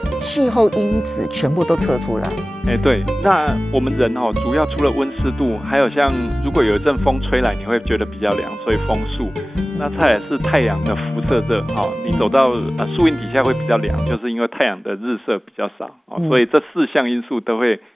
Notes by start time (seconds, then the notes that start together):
0.03 D2 D3 D5
0.12 C5
0.21 D5
0.47 A3
0.72 C5
0.91 D2 D4
1.35 A3
1.61 A#4
1.74 A#4
1.78 G1 G3 A4
2.22 D4 G4
2.30 A4
2.37 G4
2.64 G#1 G3
3.06 D4 C5
3.23 A#4
3.31 A4
3.47 A1 A3
3.90 E4
4.33 C#2 A3 C#5
4.76 E4 D5
5.19 D2 D3
5.63 A3
6.07 D2 F4
6.29 C2
6.52 A1 C4 A#4
6.74 G1
6.97 G1 G3
7.42 D4 D5
7.85 D2 G3
8.29 D4 C5
8.70 G1 D3 A#4
8.94 A4
9.13 D4
9.36 G4
9.55 D2 G3 G4
9.98 D4 A#4
10.40 D#2 D#3
10.44 C5
10.82 A#3 D5
11.24 A#1 D#3
11.28 D5
11.68 A#3 C5
11.77 D5
11.83 C5
12.10 D#2 A#3 A#4
12.33 A#4
12.44 A4
12.55 D#3
12.78 G4
12.98 A#1 A#3 F4
13.44 D#3 C5
13.87 D#2 D#3
13.98 D5
14.06 C5